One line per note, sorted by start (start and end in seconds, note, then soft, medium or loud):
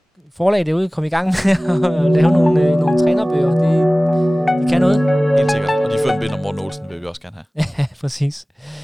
1.06 4.25 E3 medium
1.06 7.46 B3 medium
1.06 4.25 F#4 medium
1.06 4.25 D5 medium
1.26 1.83 F#5 medium
2.25 2.45 G#5 medium
2.46 2.65 A5 medium
2.88 3.44 G#5 medium
4.28 7.47 D3 medium
4.28 7.47 A4 medium
4.28 7.47 C#5 medium
4.47 5.04 F#5 medium
5.48 5.68 G#5 medium
5.69 5.88 A5 medium
6.09 6.66 F#5 medium